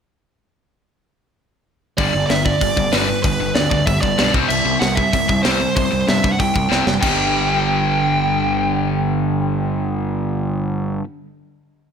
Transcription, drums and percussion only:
1.98 kick, open hi-hat
2.30 snare, open hi-hat
2.46 kick
2.61 kick, open hi-hat
2.77 kick
2.93 snare, open hi-hat
3.24 kick, open hi-hat
3.55 snare, open hi-hat
3.71 kick
3.87 kick, open hi-hat
4.03 kick
4.19 snare, open hi-hat
4.34 kick
4.50 crash
4.82 snare, open hi-hat
4.97 kick
5.13 kick, open hi-hat
5.29 kick
5.45 snare, open hi-hat
5.76 kick, open hi-hat
6.08 snare, open hi-hat
6.24 kick
6.40 kick, open hi-hat
6.56 kick
6.72 snare
6.87 snare
7.03 kick, crash

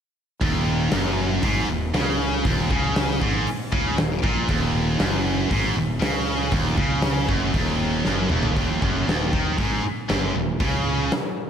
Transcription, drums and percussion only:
0.41 kick, open hi-hat
0.92 snare, open hi-hat
1.43 kick, open hi-hat
1.94 snare, open hi-hat
2.45 kick, open hi-hat
2.71 kick
2.96 snare, open hi-hat
3.22 kick
3.47 open hi-hat
3.73 kick
3.98 snare, open hi-hat
4.24 kick
4.48 kick, open hi-hat
5.00 snare, open hi-hat
5.51 kick, open hi-hat
6.02 snare, open hi-hat
6.51 kick, open hi-hat
6.78 kick
7.02 snare, open hi-hat
7.29 kick
7.54 kick, open hi-hat
8.05 snare
8.30 mid tom
8.43 floor tom
8.57 kick, open hi-hat
8.82 kick
9.09 snare, open hi-hat
9.33 kick
9.58 kick, open hi-hat
10.10 snare, open hi-hat
10.60 kick, open hi-hat
11.12 snare, open hi-hat

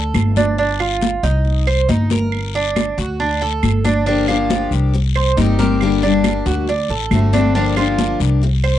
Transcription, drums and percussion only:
0.14 high conga, short guiro, claves
0.36 high conga, short guiro
0.58 high conga, long guiro
0.80 high conga, claves
1.01 high conga, short guiro
1.23 high conga, short guiro
1.45 high conga, long guiro
1.67 high conga, claves
1.89 high conga, short guiro
2.10 high conga, short guiro
2.32 high conga, long guiro, claves
2.55 high conga
2.76 high conga, short guiro, claves
2.98 high conga, short guiro
3.20 high conga, long guiro
3.42 high conga
3.63 high conga, short guiro, claves
3.84 high conga, short guiro
4.06 high conga, long guiro
4.28 high conga, claves
4.50 high conga, short guiro
4.72 high conga, short guiro
4.94 high conga, long guiro
5.15 high conga, claves
5.37 high conga, short guiro
5.59 high conga, short guiro
5.81 high conga, long guiro, claves
6.03 high conga
6.24 high conga, short guiro, claves
6.46 high conga, short guiro
6.68 high conga, long guiro
6.90 high conga
7.11 high conga, short guiro, claves
7.33 high conga, short guiro
7.55 high conga, long guiro
7.77 high conga, claves
7.98 high conga, short guiro
8.20 high conga, short guiro
8.42 high conga, long guiro
8.64 high conga, claves

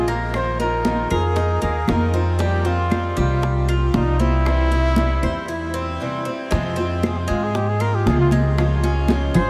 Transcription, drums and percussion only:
0.34 high bongo, high conga, claves
0.60 high conga
0.85 high bongo, high conga
1.10 high bongo, high conga, claves
1.36 high bongo, high conga
1.62 high bongo, high conga
1.88 high bongo, low bongo, high conga, claves
2.13 high bongo, high conga
2.40 high bongo, high conga
2.66 high conga
2.91 high bongo, high conga, claves
3.17 high conga
3.43 high bongo, high conga
3.68 high conga, claves
3.94 high bongo, low bongo, high conga
4.20 high conga
4.46 high bongo, high conga, claves
4.71 high conga
4.96 high bongo, high conga
5.23 high bongo, high conga, claves
6.51 high bongo, high conga
6.78 high conga
7.03 high bongo, high conga, claves
7.29 high conga
7.55 high bongo, high conga
7.81 high conga, claves
8.07 high bongo, low bongo, high conga
8.31 high conga
8.58 high bongo, high conga, claves
8.83 high conga
9.08 high bongo, high conga
9.35 high bongo, high conga, low conga, claves

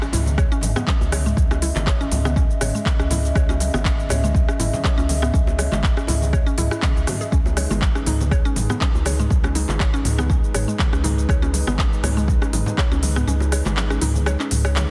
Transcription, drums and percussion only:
0.02 cross-stick, shaker
0.13 mid tom, open hi-hat, high bongo, low bongo, muted conga, low conga, shaker
0.26 high conga, shaker
0.38 kick, cross-stick, low bongo, muted conga, shaker
0.52 shaker
0.61 mid tom, open hi-hat, low bongo, muted conga, high conga, low conga, shaker
0.76 cross-stick, high conga, low conga, shaker
0.87 kick, clap, low bongo, shaker
1.01 high bongo, muted conga, shaker
1.12 cross-stick, open hi-hat, low bongo, high conga, shaker
1.26 mid tom, muted conga, shaker
1.37 kick, low bongo, shaker
1.51 cross-stick, high bongo, muted conga, shaker
1.62 open hi-hat, low bongo, shaker
1.76 clap, high bongo, high conga, shaker
1.87 kick, cross-stick, clap, low bongo, shaker
2.01 shaker
2.12 mid tom, open hi-hat, high bongo, low bongo, muted conga, low conga, shaker
2.25 cross-stick, high conga, shaker
2.36 kick, low bongo, muted conga, shaker
2.51 shaker
2.61 cross-stick, mid tom, open hi-hat, low bongo, muted conga, high conga, shaker
2.76 shaker
2.86 kick, clap, low bongo, high conga, shaker
2.99 cross-stick, muted conga, shaker
3.10 mid tom, open hi-hat, low bongo, high conga, low conga, shaker
3.25 muted conga, shaker
3.35 kick, cross-stick, low bongo, shaker
3.49 high bongo, muted conga, shaker
3.60 open hi-hat, low bongo, shaker
3.74 cross-stick, high bongo, high conga, shaker
3.85 kick, clap, low bongo, muted conga, shaker
3.99 shaker
4.09 cross-stick, mid tom, open hi-hat, high bongo, low bongo, muted conga, low conga, shaker
4.24 high conga, shaker
4.35 kick, low bongo, muted conga, shaker
4.49 cross-stick, shaker
4.59 mid tom, open hi-hat, low bongo, muted conga, high conga, low conga, shaker
4.73 high conga, low conga, shaker
4.84 kick, cross-stick, clap, low bongo, shaker
4.99 high bongo, muted conga, shaker
5.09 open hi-hat, low bongo, high conga, shaker
5.23 cross-stick, mid tom, muted conga, shaker
5.34 kick, low bongo, shaker
5.47 high bongo, muted conga, shaker
5.59 cross-stick, open hi-hat, low bongo, shaker
5.72 clap, high bongo, high conga, shaker
5.83 kick, clap, low bongo, muted conga, shaker
5.97 cross-stick, shaker
6.07 mid tom, open hi-hat, high bongo, low bongo, muted conga, low conga, shaker
6.22 high conga, shaker
6.33 kick, cross-stick, low bongo, shaker
6.47 shaker
6.58 mid tom, open hi-hat, low bongo, muted conga, high conga, shaker
6.71 cross-stick, shaker
6.82 kick, clap, low bongo, high conga, shaker
6.97 muted conga, shaker
7.07 cross-stick, mid tom, open hi-hat, low bongo, high conga, low conga, shaker
7.21 muted conga, shaker
7.32 kick, low bongo, shaker
7.46 high bongo, muted conga, shaker
7.57 cross-stick, open hi-hat, low bongo, shaker
7.70 high bongo, high conga, shaker
7.81 kick, clap, low bongo, muted conga, shaker
7.95 cross-stick, shaker
8.06 mid tom, open hi-hat, high bongo, low bongo, muted conga, low conga, shaker
8.21 high conga, shaker
8.31 kick, cross-stick, low bongo, shaker
8.46 shaker
8.56 mid tom, open hi-hat, low bongo, muted conga, high conga, low conga, shaker
8.69 cross-stick, high conga, low conga, shaker
8.81 kick, clap, low bongo, shaker
8.94 high bongo, muted conga, shaker
9.05 cross-stick, open hi-hat, low bongo, high conga, shaker
9.19 mid tom, muted conga, shaker
9.30 kick, low bongo, shaker
9.44 cross-stick, high bongo, muted conga, shaker
9.55 open hi-hat, low bongo, shaker
9.69 clap, high bongo, high conga, shaker
9.80 kick, cross-stick, clap, low bongo, shaker
9.95 shaker
10.05 mid tom, open hi-hat, high bongo, low bongo, muted conga, low conga, shaker
10.19 cross-stick, high conga, shaker
10.30 kick, low bongo, muted conga, shaker
10.44 shaker
10.54 cross-stick, mid tom, open hi-hat, low bongo, muted conga, high conga, shaker
10.69 shaker
10.79 kick, clap, low bongo, high conga, shaker
10.93 cross-stick, muted conga, shaker
11.04 mid tom, open hi-hat, low bongo, high conga, low conga, shaker
11.18 muted conga, shaker
11.29 kick, cross-stick, low bongo, shaker
11.43 high bongo, muted conga, shaker
11.54 open hi-hat, low bongo, shaker
11.68 cross-stick, high bongo, high conga, shaker
11.78 kick, clap, low bongo, muted conga, shaker
11.93 shaker
12.03 cross-stick, mid tom, open hi-hat, high bongo, low bongo, muted conga, low conga, shaker
12.17 high conga, shaker
12.28 kick, low bongo, muted conga, shaker
12.42 cross-stick, shaker
12.53 mid tom, open hi-hat, low bongo, muted conga, high conga, low conga, shaker
12.66 high conga, low conga, shaker
12.78 kick, cross-stick, clap, low bongo, shaker
12.92 high bongo, muted conga, shaker
13.02 open hi-hat, low bongo, high conga, shaker
13.16 cross-stick, mid tom, muted conga, shaker
13.28 low bongo, shaker
13.40 high bongo, muted conga, shaker
13.52 cross-stick, open hi-hat, low bongo, shaker
13.65 clap, high bongo, high conga, shaker
13.77 clap, low bongo, muted conga, shaker
13.90 cross-stick, shaker
14.02 mid tom, open hi-hat, high bongo, low bongo, muted conga, low conga, shaker
14.15 high conga, shaker
14.26 cross-stick, low bongo, muted conga, shaker
14.40 clap, shaker
14.51 mid tom, open hi-hat, low bongo, muted conga, high conga, shaker
14.65 cross-stick, shaker
14.76 clap, low bongo, high conga, shaker

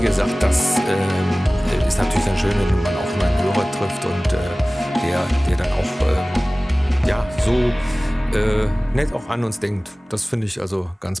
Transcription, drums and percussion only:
0.06 ride
0.26 snare
0.41 ride
0.77 snare, ride
1.10 ride
1.30 snare
1.46 kick, ride
1.66 snare
1.80 kick, ride
2.01 snare
2.16 snare, ride
2.51 ride
2.70 kick
2.85 ride
3.20 ride
3.39 ride
3.55 snare, ride
3.76 ride
3.90 ride
4.25 kick, ride
4.59 kick, ride
4.80 snare
4.95 snare, open hi-hat
5.15 snare
5.29 snare, ride
5.49 kick
5.64 ride
5.84 snare
6.00 ride
6.35 snare, ride
6.69 ride
6.90 snare
7.03 kick, snare
7.38 kick, crash

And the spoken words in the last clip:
gesagt, das ähm, ist natürlich dann schön, wenn man auch mal einen Hörer trifft und äh, der, der dann auch ähm, ja so äh, nett auch an uns denkt. Das finde ich also ganz